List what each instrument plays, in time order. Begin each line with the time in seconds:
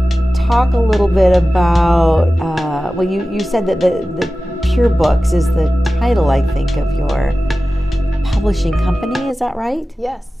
Already playing: sub bass B1, ambient pad A3 C#4 F#4 B4 E5, synth texture E4 E5
0.11 closed hi-hat
0.52 closed hi-hat
0.93 cross-stick, closed hi-hat
1.34 sub bass B1, closed hi-hat
1.75 kick, closed hi-hat
2.16 sub bass E2
2.57 cross-stick, closed hi-hat
3.40 closed hi-hat
3.81 closed hi-hat
4.22 cross-stick, closed hi-hat
4.63 sub bass B1, closed hi-hat
5.04 sub bass B1, kick, closed hi-hat
5.86 cross-stick, closed hi-hat
6.51 sub bass F#1
6.68 closed hi-hat
7.09 closed hi-hat
7.50 ambient pad C#4, cross-stick, closed hi-hat
7.92 sub bass F#1, closed hi-hat
8.14 ambient pad F#4 B4
8.33 kick, closed hi-hat
8.46 ambient pad E4
8.73 sub bass A1, pedal steel guitar D#5
9.15 cross-stick, closed hi-hat